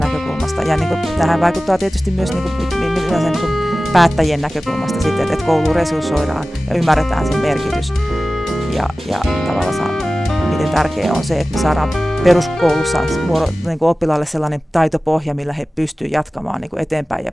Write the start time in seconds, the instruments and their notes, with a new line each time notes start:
0.02 upright bass F2, alto saxophone C4, kick, crash
0.39 upright bass D#2, alto saxophone G4, hi-hat pedal, ride
0.65 ride
0.77 upright bass G2, alto saxophone F4, ride
1.03 alto saxophone D#4, snare, ride
1.16 upright bass F2, grand piano G#3 C#4 G4 C5
1.54 upright bass D#2, hi-hat pedal, ride
1.80 ride
1.93 upright bass C#2
2.19 grand piano F3 A#3 D#4 A#4
2.28 upright bass C2, alto saxophone B3, ride
2.33 alto saxophone C4
2.45 snare
2.58 snare
2.69 upright bass G#1, alto saxophone G4, hi-hat pedal, ride
2.96 snare, ride
3.08 upright bass A#1, grand piano F3 A#3 D#4 G#4, alto saxophone D#4, ride
3.34 alto saxophone G#4, snare, ride
3.46 upright bass C2
3.72 grand piano F3 A#3 D#4 G#4
3.84 upright bass C#2, hi-hat pedal, ride
4.11 ride
4.23 upright bass D#2, hi-hat pedal, ride
4.37 snare
4.49 snare, ride
4.62 upright bass A#2, ride
4.66 alto saxophone C4
4.88 grand piano F3 A#3 D#4 A#4
5.00 upright bass G2, alto saxophone G4, hi-hat pedal, ride
5.27 ride
5.38 upright bass G#2, alto saxophone F4, ride
5.65 alto saxophone D#4, kick, ride
5.77 upright bass F2
6.02 grand piano G#3 C#4 G4 C5
6.15 upright bass D#2, hi-hat pedal, ride
6.41 muted upright bass stroke, ride
6.54 upright bass C2, ride
6.81 snare
6.92 upright bass A#1, alto saxophone C4, ride
7.20 grand piano D#3 G#3 C#4 G4
7.31 upright bass G#1, alto saxophone G4, hi-hat pedal, ride
7.57 snare, ride
7.70 upright bass C#2, alto saxophone F4, ride
7.89 alto saxophone G4
7.96 alto saxophone G#4, kick, ride
8.08 upright bass A#1, grand piano G#3 C4 F4 A#4
8.47 upright bass C#2, grand piano F3 A#3 D#4 F4, hi-hat pedal, ride
8.59 snare
8.72 snare, ride
8.85 upright bass D#2
8.98 snare
9.11 snare
9.23 upright bass F2, grand piano C#3 D#3 A#3 F4, tenor saxophone G#3, alto saxophone C4, kick, crash
9.57 upright bass G2, tenor saxophone C#4, alto saxophone F#4
9.62 tenor saxophone D#4, alto saxophone G4, hi-hat pedal, ride
10.00 upright bass G#2, tenor saxophone C4, alto saxophone F4, ride
10.25 tenor saxophone C4, kick, ride
10.29 alto saxophone D#4
10.38 upright bass F2, grand piano D#3 G#3 C#4 F4
10.64 snare
10.76 upright bass D#2, hi-hat pedal, ride
10.90 snare
11.02 grand piano F3 A#3 D#4 G4, snare, ride
11.15 upright bass C#2, hi-hat pedal, ride
11.40 ride
11.53 upright bass C2, grand piano F3 A#3 D#4 G4, tenor saxophone G#3, alto saxophone C4, ride
11.80 tenor saxophone G#3, alto saxophone C4
11.92 upright bass G#1, tenor saxophone D#4, alto saxophone G4, hi-hat pedal, ride
12.17 grand piano D#3 G#3 C#4 F4, ride
12.31 upright bass A#1, tenor saxophone C4, alto saxophone F4, ride
12.57 tenor saxophone G4, alto saxophone A#4
12.69 upright bass C2, ride
13.07 upright bass D#2, grand piano D#3 G#3 C#4 F4, hi-hat pedal, ride
13.34 snare
13.46 upright bass G2, ride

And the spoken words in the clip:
näkökulmasta. Ja niin kuin, tähän vaikuttaa tietysti myös niin kuin, mit, mit, niin kuin päättäjien näkökulmasta sitten, että, että koulu resurssoidaan ja mm. ymmärretään sen merkitys. Ja, ja tavallaan sa, miten tärkeää on se, että me saadaan peruskoulussa muodo, niin kuin oppilaalle sellainen taitopohja, millä he pystyvät jatkamaan niin kuin eteenpäin ja